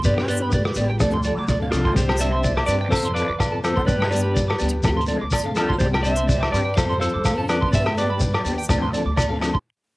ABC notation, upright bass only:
X:1
M:4/4
L:1/16
Q:"Swing 16ths" 1/4=125
K:C
V:1 name="Upright bass" clef=bass
G,,6 A,,,2 D,,3 D,, D,,2 C,,2 | C,,6 G,,2 F,,3 F,,4- F,, | G,,6 D,,2 D,,3 D,,4- D,, | C,,6 G,,2 F,,3 F,,4- F,, |
G,,6 _E,,2 D,,3 D,,4- D,, |]